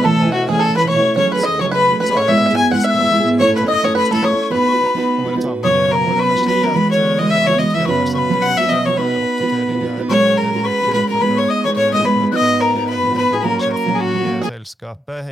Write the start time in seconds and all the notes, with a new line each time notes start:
0.04 A2 E3 A3 C#4 E4 A4 A5
0.22 E4 G#5
0.27 A3 C#4
0.32 F#4 F#5
0.48 E3 A3 C#4 E4 G#4 G#5
0.59 A4 A5
0.76 E3 A3 C#4 E4 B4 B5
0.88 E3 A3 C#4 E4 C#5 C#6
0.96 A3 C#4 E4
1.16 F#3 A3 C#4 G#4 C#5 C#6
1.32 B4 B5
1.38 A3 C#4 G#4
1.43 D#5 D#6
1.59 F#3 A3 C#4 C#5 C#6
1.64 G#4
1.71 B4 B5
1.88 F#3 A3 C#4 G#4
2.00 F#3 A3 C#4 G#4 B4 B5
2.09 A3 C#4 G#4
2.17 C#5 C#6
2.28 G#3 B3 E4 G#4 E5 E6
2.38 E5
2.46 E5
2.50 B3 E4 G#4
2.55 G#5 G#6
2.71 G#3 B3 E4 F#5 F#6
2.75 G#4
2.84 E5 F#6
2.91 E6
2.99 G#3 B3 E4 G#4
3.11 G#3 B3 E4 G#4
3.20 B3 E4 G#4
3.39 A2 A3 C#4 E4 A4 C#5 C#6
3.55 B4
3.61 C#4 E4 A4
3.68 D#5 D#6
3.83 A3 C#4 E4 A4 C#5
3.95 B4 B5
4.11 A3 C#4 E4 A4
4.22 A3 C#4 E4 A4 C#5 D#6
4.28 E4 A4 C#6
4.33 C#4
4.50 B3 D#4 F#4 B4 B5
4.68 C#6
4.73 F#4 B4 B5
4.85 A#5
4.90 B5
4.95 B3 D#4 F#4 B4
5.24 B3 D#4 F#4 B4
5.35 B3 D#4 F#4 B4
5.44 D#4 F#4 B4
5.63 F#2 C#3 F#3 B3 C#4 F#4 C#5 D#6
5.68 C#6
5.91 A#4 C#6
5.95 A#5
6.07 F#3 B3 C#4 F#4
6.19 B4 C#6
6.23 B5
6.34 F#3 B3 C#4 F#4
6.41 F#3 B3 C#4 F#4
6.46 F#3 B3 C#4 F#4 B4 B5
6.62 F#3 B3 C#4 F#4 A#4 A#5
6.74 E3 G#3 B3 F#4 B4 B5
6.90 C#5 C#6
7.18 E3 G#3 B3 F#4 D#5 D#6
7.30 E5 E6
7.46 E3 G#3 B3 F#4 C#5 C#6
7.51 G#3 B3 F#4
7.58 E3 G#3 B3 F#4 D#5 D#6
7.74 E3 G#3 B3 F#4 E5 E6
7.86 F#2 C#3 F#3 B3 C#4 F#4 B4 C#6
7.91 B5
8.14 B4 C#6
8.18 B5
8.29 F#3 B3 C#4 F#4
8.41 F#5 F#6
8.57 F#3 B3 C#4 F#4 E5 E6
8.63 F#3 B3 C#4 F#4
8.69 F#3 B3 C#4 D#5 D#6
8.73 F#4
8.85 F#3 B3 C#4 F#4 C#5 C#6
8.97 B3 D#4 F#4 B4 C#6
9.02 B5
9.41 B3 D#4 F#4 B4
9.69 B3 D#4 F#4 B4
9.74 D#4 F#4 B4
9.81 B3 D#4 F#4 B4
9.98 B3 D#4 F#4 B4
10.09 F#3 G#3 C#4 F#4 G#4 C#5 C#6
10.37 A#4 A#5
10.53 G#3 C#4 F#4 G#4 A#5
10.64 B4 B5 C#6
10.81 G#3 C#4 F#4 G#4
10.87 C#4 F#4 G#4
10.92 G#3 C#4 F#4 G#4 B4 B5
11.09 G#3 C#4 F#4 G#4 A#4 A#5
11.20 G#3 B3 D#4 G#4 B4 B5
11.36 C#5 C#6
11.49 D#5 D#6
11.64 G#3 B3 D#4 G#4 C#5 C#6
11.76 C#5 C#6
11.92 G#3 B3 D#4 G#4 D#5 D#6
11.99 B3 D#4 G#4
12.04 G#3 B3 D#4 G#4 B4 B5
12.20 G#3 B3 D#4 G#4
12.32 B3 D#4 F#4 B4 D#5 F#6
12.36 D#6
12.60 A#4 A#5
12.75 B3 D#4 F#4 B4 A#5
12.87 B4 B5
13.03 B3 D#4 F#4 B4
13.09 D#4 F#4 B4
13.15 B3 D#4 F#4 B4 B5
13.31 B3 D#4 F#4 G#4 B4 G#5
13.40 F#3 A#3 A#4 B4 A#5
13.45 C#4 F#4
13.59 C#5 C#6
13.71 A#4 C#6
13.76 A#5
13.86 F#3 A#3 C#4 F#4
13.94 G#4 G#5
14.00 F#4 F#5 G#5
14.14 F#3 A#3 C#4 F#4
14.20 A#3 C#4 F#4
14.25 F#3 A#3 C#4 F#4
14.41 F#3 A#3 C#4 F#4 G#4 G#5